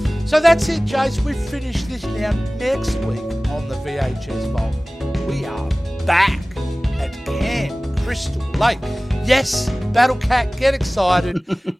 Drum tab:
HH |xxxx-xxxxxxx-xox|xxxx-xxxxxxx-xox|xxxx-xxxxxxx-xox|xxxx-xxxxxxx-xox|
SD |----o-------o---|----o-------o---|----o-------o---|----o-------o---|
BD |o---o---o---o---|o---o---o---o---|o---o---o---o---|o---o---o---o---|

HH |xxxx-xxxxxxx-xox|
SD |----o-------o---|
BD |o---o---o---o---|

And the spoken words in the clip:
So that's it, Jace. We've finished this now. Next week on the VHS Vault, we are back at Camp Crystal Lake. Yes, Battle Cat, get excited.